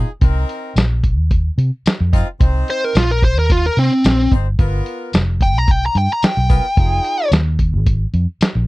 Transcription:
0.21 C2 C4 D#4 A#4, kick, closed hi-hat
0.49 closed hi-hat
0.76 A#1, snare, closed hi-hat, tambourine
1.04 kick, closed hi-hat
1.17 D#2
1.31 kick, closed hi-hat
1.58 C3, closed hi-hat
1.86 muted fingered electric bass stroke, snare, closed hi-hat, tambourine
2.00 F2
2.12 C4 D#4 F4, kick, closed hi-hat
2.40 C2 C4 D#4 C5, kick, closed hi-hat
2.68 C5, closed hi-hat
2.84 A#4
2.95 A#1 F4, snare, closed hi-hat, tambourine
3.11 A#4
3.22 C5, kick, closed hi-hat
3.37 D#2 A#4
3.50 F4, kick, closed hi-hat
3.66 A#4
3.77 C3 C4, closed hi-hat
4.04 A#1, snare, closed hi-hat, tambourine
4.31 G1 C4 D#4 C5, kick, closed hi-hat
4.59 G1 B3 F4 A#4, kick, closed hi-hat
4.86 closed hi-hat
5.13 F1, snare, closed hi-hat, tambourine
5.41 G5, kick, closed hi-hat
5.56 B1 A#5
5.68 G5, kick, closed hi-hat
5.86 A#5
5.95 G2 G5, closed hi-hat
6.13 A#5
6.22 G5, muted fingered electric bass stroke, snare, closed hi-hat, tambourine
6.37 B1
6.49 B3 F4 A#4, kick, closed hi-hat
6.77 F1 D#4 F4 G#4, kick, closed hi-hat
7.05 closed hi-hat
7.31 D#2, snare, closed hi-hat, tambourine
7.59 kick, closed hi-hat
7.73 G#1
7.86 kick, closed hi-hat
8.14 F2, closed hi-hat
8.41 muted fingered electric bass stroke, snare, closed hi-hat, tambourine
8.55 A#1

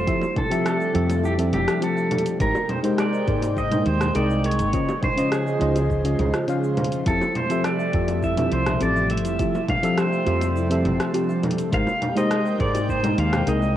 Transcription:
Already playing: C3 F3 G3 A3 C5
0.06 F3 C4 D4 E4 G4 A4 E5, kick, closed hi-hat, cabasa
0.21 high bongo, cabasa
0.36 A4, kick, closed hi-hat, low conga
0.50 F3 C4 G4 A4 E5, closed hi-hat, cabasa
0.65 G4 A4, cross-stick, closed hi-hat, cabasa
0.80 E5, cabasa
0.94 F2 F3 C4 G4 A4 E5, closed hi-hat
1.09 closed hi-hat, high bongo, cabasa
1.23 E4 G4, cabasa
1.38 F3 C4 G4 A4 E5, closed hi-hat, cabasa
1.53 F1 G4, closed hi-hat, low conga
1.68 cross-stick, closed hi-hat, cabasa
1.81 F3 C4 G4 A4, closed hi-hat, cabasa
1.97 E5, cabasa
2.11 A4, closed hi-hat, low conga
2.19 closed hi-hat
2.26 closed hi-hat, cabasa
2.39 G#1 G#3 A#3 D#4 G4 A#4 C5 G5, kick, closed hi-hat, cabasa
2.55 high bongo, cabasa
2.69 C5, closed hi-hat, low conga
2.83 G#3 D#4 G4 A#4 C5, closed hi-hat, cabasa
2.98 G#4 D5, cross-stick, closed hi-hat, cabasa
3.13 D#5, cabasa
3.27 G#2 G#3 D#4 A#4 C5 G5, kick, closed hi-hat
3.42 closed hi-hat, high bongo, cabasa
3.57 D#4 D#5, kick, cabasa
3.70 G#3 D#4 A#4 C5 G5, closed hi-hat, low conga, cabasa
3.86 D#2 C5, closed hi-hat
4.01 cross-stick, closed hi-hat, low conga, cabasa
4.15 C2 G#3 D#4 G#4 A#4 D5 D#5 G5, closed hi-hat, cabasa
4.30 D#5, cabasa
4.44 A#4 C#5, closed hi-hat
4.51 closed hi-hat
4.59 G#1, closed hi-hat, cabasa
4.73 C#3 F3 C#4 D#4 F4 C5 D#5, kick, closed hi-hat, cabasa
4.89 high bongo, cabasa
5.02 C5, kick, closed hi-hat, low conga
5.16 C#3 C#4 F4 C5 D#5, closed hi-hat, cabasa
5.31 G#4, cross-stick, closed hi-hat, cabasa
5.46 D#5, cabasa
5.59 C#2 C#3 C#4 F4 C5 D#5, closed hi-hat
5.75 closed hi-hat, high bongo, cabasa
5.90 D#4, kick, cabasa
6.04 C#3 C#4 F4 C5 D#5, closed hi-hat, cabasa
6.19 C#2 G#4, closed hi-hat, low conga
6.34 F4, cross-stick, closed hi-hat, cabasa
6.47 C#3 C#4 F4 C5 F5, closed hi-hat, cabasa
6.64 cabasa
6.77 C5, closed hi-hat, low conga
6.84 closed hi-hat
6.92 closed hi-hat, cabasa
7.06 F1 C3 F3 G3 A3 C4 E4 G4 A4 E5, kick, closed hi-hat, cabasa
7.21 high bongo, cabasa
7.35 C5, closed hi-hat, low conga
7.49 F3 C4 G4 A4 E5, closed hi-hat, cabasa
7.64 G4 D5, cross-stick, closed hi-hat, cabasa
7.79 E5, cabasa
7.93 F2 F3 C4 G4 A4 E5, kick, closed hi-hat
8.08 closed hi-hat, high bongo, cabasa
8.23 E4 E5, kick, cabasa
8.37 F3 C4 G4 A4 E5, closed hi-hat, low conga, cabasa
8.52 C2 C5, closed hi-hat
8.67 cross-stick, closed hi-hat, low conga, cabasa
8.80 A1 F3 C4 G4 A4 D5, closed hi-hat, cabasa
8.96 E5, cabasa
9.10 A4 E5, closed hi-hat
9.17 closed hi-hat
9.25 F1, closed hi-hat, cabasa
9.38 F3 C4 D4 E4 G4 A4 E5, kick, closed hi-hat, cabasa
9.55 high bongo, cabasa
9.68 F5, kick, closed hi-hat, low conga
9.82 F3 C4 G4 A4 E5, closed hi-hat, cabasa
9.98 G4 C5, cross-stick, closed hi-hat, cabasa
10.13 E5, cabasa
10.26 F2 F3 C4 G4 A4 E5, closed hi-hat
10.41 closed hi-hat, high bongo, cabasa
10.56 E4, cabasa
10.70 F3 C4 G4 A4 E5, closed hi-hat, cabasa
10.85 F1, closed hi-hat, low conga
11.00 cross-stick, closed hi-hat, cabasa
11.13 F3 C4 G4 A4, closed hi-hat, cabasa
11.29 E5, cabasa
11.43 A4, closed hi-hat, low conga
11.51 closed hi-hat
11.58 closed hi-hat, cabasa
11.71 G#1 G#3 A#3 D#4 G4 A#4 C5 F5 G5, kick, closed hi-hat, cabasa
11.87 high bongo, cabasa
12.02 closed hi-hat, low conga
12.15 G#3 D#4 G4 A#4 C5 D#5, closed hi-hat, cabasa
12.31 G#4, cross-stick, closed hi-hat, cabasa
12.46 D#5, cabasa
12.59 G#2 G#3 D#4 A#4 C5 D5 G5, kick, closed hi-hat
12.75 closed hi-hat, high bongo, cabasa
12.89 D#4 C5, kick, cabasa
13.03 G#3 D#4 A#4 C5 G5, closed hi-hat, low conga, cabasa
13.18 D#2 F5, closed hi-hat
13.33 cross-stick, closed hi-hat, low conga, cabasa
13.46 C2 G#3 D#4 G#4 A#4 D#5 G5, closed hi-hat, cabasa
13.62 D#5, cabasa

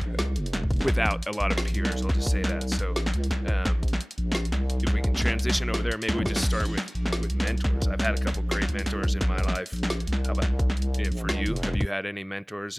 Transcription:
0.01 A#1, open hi-hat
0.18 C#2, snare, closed hi-hat
0.36 F1, closed hi-hat
0.46 open hi-hat
0.54 snare, closed hi-hat
0.64 kick
0.71 kick, closed hi-hat
0.74 closed hi-hat
0.79 snare, closed hi-hat
0.82 closed hi-hat
0.84 closed hi-hat
0.86 A#1, kick, snare, closed hi-hat
0.88 closed hi-hat
1.05 kick, closed hi-hat
1.11 closed hi-hat
1.23 closed hi-hat
1.33 open hi-hat
1.40 A#1, open hi-hat
1.50 snare
1.58 snare, closed hi-hat
1.68 open hi-hat
1.74 C2, closed hi-hat
1.85 snare
1.92 closed hi-hat
2.02 open hi-hat
2.09 kick, snare, closed hi-hat
2.26 kick, closed hi-hat
2.44 snare, closed hi-hat
2.49 closed hi-hat
2.61 closed hi-hat
2.72 snare, open hi-hat
2.79 A#1, closed hi-hat
2.96 snare, closed hi-hat
3.06 snare
3.14 C#2, closed hi-hat
3.24 open hi-hat
3.31 C2, snare, closed hi-hat
3.48 kick, closed hi-hat
3.65 A#1, kick, snare, closed hi-hat
3.83 kick, closed hi-hat
3.88 closed hi-hat
3.93 snare
4.01 closed hi-hat
4.11 open hi-hat
4.18 A#1, open hi-hat
4.32 snare
4.35 snare, closed hi-hat
4.45 open hi-hat
4.52 C2, snare, closed hi-hat
4.70 closed hi-hat
4.80 open hi-hat
4.87 kick, snare, closed hi-hat
5.04 kick, closed hi-hat
5.14 snare
5.16 snare
5.19 kick, snare, closed hi-hat
5.26 snare
5.28 snare
5.39 closed hi-hat
5.49 snare, open hi-hat
5.57 A#1, open hi-hat
5.74 snare, closed hi-hat
5.91 closed hi-hat
6.02 open hi-hat
6.08 C#2, snare, closed hi-hat
6.19 kick, high tom
6.25 C2, kick, snare, open hi-hat
6.36 snare
6.43 A#1, kick, snare, closed hi-hat, crash
6.60 kick, closed hi-hat
6.65 closed hi-hat
6.78 snare, closed hi-hat
6.88 open hi-hat
6.95 A#1, open hi-hat
7.05 snare
7.12 snare, closed hi-hat
7.23 open hi-hat
7.29 C2, closed hi-hat
7.40 snare
7.47 closed hi-hat
7.57 open hi-hat
7.64 kick, snare, closed hi-hat
7.82 kick, closed hi-hat
7.99 snare, closed hi-hat
8.04 closed hi-hat
8.17 closed hi-hat
8.27 snare, open hi-hat
8.34 A#1, closed hi-hat
8.51 snare, closed hi-hat
8.62 snare
8.68 C#2, closed hi-hat
8.79 open hi-hat
8.86 C2, snare, closed hi-hat
9.03 kick, closed hi-hat
9.21 A#1, kick, snare, closed hi-hat
9.38 kick, closed hi-hat
9.43 closed hi-hat
9.48 snare
9.55 closed hi-hat
9.66 open hi-hat
9.72 A#1, open hi-hat
9.76 open hi-hat
9.79 open hi-hat
9.83 snare
9.90 snare, closed hi-hat
10.00 open hi-hat
10.07 C2, closed hi-hat
10.13 snare
10.25 closed hi-hat
10.35 open hi-hat
10.42 kick, snare, closed hi-hat
10.59 kick, closed hi-hat
10.70 snare
10.77 closed hi-hat
10.82 closed hi-hat
10.95 closed hi-hat
11.05 open hi-hat
11.11 A#1, open hi-hat
11.28 C#2, snare, closed hi-hat
11.46 F1, closed hi-hat
11.56 open hi-hat
11.63 snare, closed hi-hat
11.74 kick
11.81 kick, closed hi-hat

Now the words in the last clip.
without a lot of peers. I'll just say that. So, um, if we can transition over there, maybe we just start with with mentors. I've had a couple great mentors in my life. How about you know, for you? Have you had any mentors?